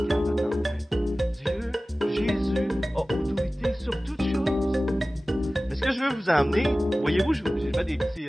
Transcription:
0.10 D2 G#3 D4 F4 G#4 D5, kick, shaker
0.25 shaker
0.37 C5, shaker
0.52 D2, cross-stick, shaker
0.65 D5, shaker
0.80 shaker
0.91 A#1 G#3 D4 F4 G#4 A#4, kick, shaker
1.07 shaker
1.19 C5, kick, shaker
1.34 shaker
1.46 C2 C5, kick, cross-stick, shaker
1.61 C2, shaker
1.74 A#4, cross-stick, shaker
1.89 D2, shaker
2.01 G#3 D4 F4 G#4, cross-stick, shaker
2.16 A#1 G#4, shaker
2.28 C2 G3 C4 D#4 G4 D#5, kick, shaker
2.43 shaker
2.55 C5, shaker
2.70 A#1, cross-stick, high conga, shaker
2.83 D#5, low conga, shaker
2.97 high conga, shaker
3.09 C2 G3 C4 D#4 G4 A#4, kick, cross-stick, low conga, shaker
3.25 high conga, shaker
3.37 G1 C5, kick, low conga, shaker
3.52 shaker
3.64 C5, kick, cross-stick, high conga, shaker
3.80 C2, shaker
3.92 A#1 A#4, cross-stick, high conga, shaker
4.07 shaker
4.19 C2 G3 C4 D#4 G4, high conga, low conga, shaker
4.34 G4, shaker
4.46 C2 G3 C4 D#4 G4 D#5, kick, shaker
4.62 shaker
4.74 C5, shaker
4.88 A#1, cross-stick, high conga, shaker
5.01 D#5, low conga, shaker
5.15 high conga, shaker
5.28 C2 G3 C4 D#4 G4 A#4, kick, low conga, shaker
5.43 high conga, shaker
5.55 C2 C5, kick, low conga, shaker
5.70 shaker
5.82 C5, cross-stick, high conga, shaker
5.98 shaker
6.10 A#4, cross-stick, high conga, shaker
6.25 shaker
6.37 D2 G#3 D4 F4 G#4, high conga, low conga, shaker
6.52 G#4, shaker
6.64 G#3 D4 F4 G#4 D5, kick, shaker
6.80 shaker
6.92 C5, shaker
7.06 D2, cross-stick, high conga, shaker
7.19 D5, low conga, shaker
7.34 high conga, shaker
7.46 C2 G#3 D4 F4 G#4 A#4, kick, cross-stick, low conga, shaker
7.61 high conga, shaker
7.74 D2 C5, kick, low conga, shaker
7.88 shaker
8.00 C5, kick, cross-stick, high conga, shaker

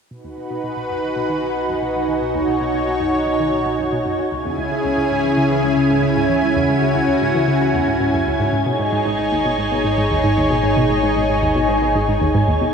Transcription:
0.11 B1 B2 D#4 F#4 B4 G#5
0.24 D#2
0.37 B2
0.50 B2
0.63 B2
0.77 B2
0.90 F#2
1.03 D#3
1.16 B2
1.29 D#3
1.42 B2
1.56 B2
1.69 F#2
1.82 B2
1.95 F#2
2.08 D#3
2.21 B2 C#5
2.35 D#2
2.48 B2
2.61 B2
2.74 B2
2.87 B2
3.00 F#2
3.14 D#3
3.27 B2
3.40 D#3
3.53 B2
3.66 B2
3.79 F#2
3.92 B2
4.06 F#2
4.19 D#3
4.32 C#2 C#3 C#4 E4 G#4 G#5
4.45 E2
4.58 C#2
4.71 C#3
4.85 C#2
4.98 C#2
5.11 G#2
5.24 E3
5.37 C#3
5.50 E3
5.63 C#2
5.77 C#3
5.90 G#2
6.03 C#2
6.16 G#2
6.29 E3
6.42 C#2 F#4
6.56 E2
6.69 C#2
6.82 C#3
6.95 C#2
7.08 C#2
7.21 G#2
7.35 E3
7.48 C#3
7.61 E3
7.74 E2
7.87 G#2
8.00 G#2
8.14 F#2
8.27 C#2
8.40 G#2
8.53 G#1 G#2 D#4 G#4 C#5
8.66 B2
8.79 G#2
8.92 G#2
9.06 G#2
9.19 G#2
9.32 D#2
9.45 B2
9.58 G#2
9.71 B2
9.85 G#2
9.98 G#2
10.11 D#2
10.24 G#2
10.37 D#2
10.50 B2
10.63 G#2
10.77 B2
10.90 G#2
11.03 G#2
11.16 G#2
11.29 G#2
11.42 D#2
11.56 B2
11.69 G#2
11.82 B2
11.95 G#2
12.08 G#2
12.21 D#2
12.35 G#2
12.48 D#2
12.61 B2

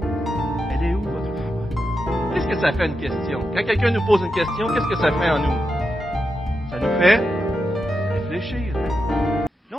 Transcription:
0.02 D#2 D#3 A3 D4 F4
0.26 A#5
0.35 A#1 A5
0.58 G5
0.70 B1
1.03 C2 F3 A#3 D#4 G4
1.37 A1
1.71 A#1
1.77 C6
1.97 A#5
2.06 C2 F#3 B3 E4 G#4
2.12 A5
2.30 F3 A#3 D#4 G4
2.39 D2
2.74 D#2
3.07 G2 F3 A#3 D#4 G4
3.41 A#2
3.75 G2 G5
3.98 A5
4.09 D#2
4.13 A#5
4.33 C6
4.42 D2
4.48 D6
4.66 D#3 A3 D4 F4 D#6
4.77 A#1
4.84 D6
4.99 F3 A#3 D#4 A4 C6
5.10 C2
5.17 A#5
5.36 A5
5.45 D2
5.50 G5
5.69 F5
5.79 A#1 D#5
6.00 F5, muted upright bass stroke
6.13 C2 G5
6.46 D2
6.68 D5, muted upright bass stroke
6.81 D#2 G3 C4 F4 A4 C5
7.05 D5
7.14 G2 F3 A#3 D#4 G4
7.20 D#5
7.40 G4
7.48 G#2
7.53 A#4
7.75 D5
7.83 G2
7.89 D#5
8.10 A#4
8.16 D#2
8.50 C2
8.74 F3 A#3 D#4 G4
8.86 A#1 A#5
9.08 D#3 A3 D4 F4 G5
9.19 G1
9.25 F5

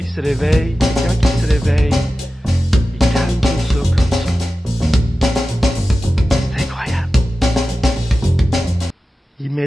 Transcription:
0.25 A#1, open hi-hat
0.39 F2
0.52 A#1, kick, closed hi-hat
0.80 A#1, kick, snare, closed hi-hat
0.94 A#1, snare, closed hi-hat
1.06 A#1, closed hi-hat
1.23 kick, snare
1.34 A#1, open hi-hat
1.50 kick
1.62 F1, closed hi-hat
1.78 G#1, kick
1.90 C2, snare, closed hi-hat
2.19 closed hi-hat
2.45 F1, snare, open hi-hat
2.73 A#1, kick, closed hi-hat
3.01 A#1, kick, snare, closed hi-hat
3.15 A#1, snare
3.27 A#1, closed hi-hat
3.43 kick, snare
3.55 A#1, snare, open hi-hat
3.70 kick
3.81 F1, closed hi-hat
3.98 A#1, kick, snare
4.11 snare, closed hi-hat
4.24 F2, snare, closed hi-hat
4.40 snare, closed hi-hat
4.65 A#1, open hi-hat
4.80 D#2, snare
4.93 A#1, kick, closed hi-hat
5.21 A#1, kick, snare, closed hi-hat
5.35 A#1, snare, closed hi-hat
5.49 A#1, closed hi-hat
5.63 kick, snare
5.75 G1, open hi-hat
5.90 kick
6.02 F1, closed hi-hat
6.17 G#1, kick
6.30 C2, kick, snare, closed hi-hat
6.58 snare, closed hi-hat
6.86 F1, snare, closed hi-hat
7.14 A#1, kick, closed hi-hat
7.42 A#1, kick, snare, closed hi-hat
7.55 A#1, snare
7.68 A#1, closed hi-hat
7.84 kick, snare
7.96 A#1, open hi-hat
8.11 kick
8.22 F1, closed hi-hat
8.39 A#1, kick
8.52 snare, closed hi-hat
8.64 F2, closed hi-hat
8.80 snare, closed hi-hat

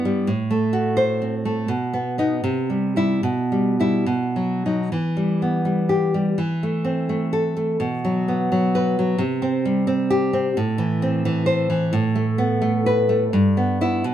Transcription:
Already playing: G2 B3 E4
0.05 G3
0.27 A2
0.51 A3
0.73 F#4
0.97 C5
1.22 C4
1.45 A3
1.68 B2
1.93 B3
2.18 B3 D#4
2.44 C3
2.70 G3
2.96 G3 E4
3.23 B2
3.52 G3
3.80 G3 E4
4.06 B2
4.36 F#3
4.66 F#3 D#4
4.92 E3
5.17 G3
5.42 B3
5.65 G3
5.89 G4
6.14 G3
6.38 E3
6.63 A3
6.85 C4
7.09 A3
7.33 A4
7.57 A3
7.80 B2
8.05 F#3
8.28 B3
8.52 F#3
8.75 B4
8.99 F#3
9.18 C3
9.42 C4
9.65 G3
9.87 C4
10.10 G4
10.33 C4
10.57 A2
10.78 E3
11.02 C4
11.25 E3
11.46 C5
11.70 E3
11.93 A2
12.16 A3
12.38 B3
12.62 A3
12.86 B4
13.09 A3
13.33 G2
13.57 B3
13.81 B3 E4
14.04 B2

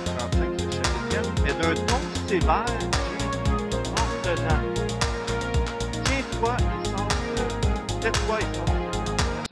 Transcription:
0.06 F2 G#3 C4 F4 D#5, closed hi-hat
0.19 F2, closed hi-hat
0.32 F2 F3 G#3 C4 F4 C5, kick, closed hi-hat
0.46 F4
0.58 F2 G#3 F4 G#4, closed hi-hat
0.71 F2 C3, closed hi-hat
0.85 D#2 A#3 F4 A#4, kick, clap, closed hi-hat
0.98 C3
1.11 F2 D#3 G#3 C4 F4 C5, clap, closed hi-hat
1.24 F2 G3, closed hi-hat
1.37 F2 D#3 G#3 G#4, kick, closed hi-hat
1.50 F4, clap, closed hi-hat
1.63 F2 G#3 F4 G#4, closed hi-hat
1.76 F2 A#3, closed hi-hat
1.89 F2 F4, kick, clap, closed hi-hat
2.02 F3, closed hi-hat
2.15 F2 C4, closed hi-hat
2.28 F2, closed hi-hat
2.41 A#1 A#2 G#3 A#3 C#4 F4 G#4 A#4, kick, closed hi-hat
2.54 A#4
2.67 A#1 C4 A#4 C5, closed hi-hat
2.80 A#1 F3, closed hi-hat
2.93 G#1 C#4 A#4 C#5, kick, clap, closed hi-hat
3.07 F3
3.19 A#1 A#2 G#3 C#4 F4 A#4, closed hi-hat
3.33 A#1 C4, closed hi-hat
3.45 A#1 G#3 G#4, kick, closed hi-hat
3.59 A#4, closed hi-hat
3.72 A#1 C4 A#4 C5, closed hi-hat
3.85 A#1 D#4, closed hi-hat
3.98 A#1 C#4 A#4 C#5, kick, clap, closed hi-hat
4.11 A#3, closed hi-hat
4.24 A#1 A#2 G#3 C#4 F4 C5, closed hi-hat
4.37 A#1 A#2, closed hi-hat
4.50 A#1 A#2 F3 G#3 A#3 C#4 F4 A#4, kick, closed hi-hat
4.63 A#4
4.76 A#1 G#3 G#4 A#4, closed hi-hat
4.89 A#1 F3, closed hi-hat
5.02 G#1 A#3 A#4, kick, clap, closed hi-hat
5.15 F3
5.28 A#1 A#2 G#3 A#3 C#4 F4 A#4, clap, closed hi-hat
5.41 A#1 C4, closed hi-hat
5.54 A#1 G#3, kick, closed hi-hat
5.67 A#4, clap, closed hi-hat
5.80 A#1 A#4, closed hi-hat
5.93 A#1 D#4, closed hi-hat
6.06 A#1 A#4, kick, clap, closed hi-hat
6.19 A#3, closed hi-hat
6.32 A#1 F4, closed hi-hat
6.45 A#1 A#2, closed hi-hat
6.58 G#1 G#2 F3 G#3 C4 D#4 F4 G#4, kick, closed hi-hat
6.72 G#4
6.84 G#1 G#3 G#4, closed hi-hat
6.98 G#1 D#3, closed hi-hat
7.10 F1 A#3 G#4 A#4, kick, clap, closed hi-hat
7.24 D#3
7.37 G#1 G#2 F3 G3 C4 D#4 G#4, closed hi-hat
7.50 G#1 A#3, closed hi-hat
7.62 G#1 G3 G#3 G#4, kick, closed hi-hat
7.76 G#4, closed hi-hat
7.89 G#1 F3 F4 G#4, closed hi-hat
8.02 G#1 C4, closed hi-hat
8.15 G#1 G#4, kick, clap, closed hi-hat
8.28 G#3, closed hi-hat
8.41 G#1 G#2 F3 C4 D#4 A#4, closed hi-hat
8.54 G#1 G#2, closed hi-hat
8.67 G#1 G#2 F3 G#3 C4 D#4 F4 G#4, kick, closed hi-hat
8.80 G#4
8.93 G#1 G#3 G#4, closed hi-hat
9.06 G#1 D#3, closed hi-hat
9.19 F1 A#3 G#4 A#4, kick, clap, closed hi-hat
9.32 D#3

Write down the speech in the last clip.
35 du chapitre 4, mais d'un ton sévère, Jésus lui ordonna Tiens-toi et sors, euh, euh, tais-toi et sors de cet homme. Il chasse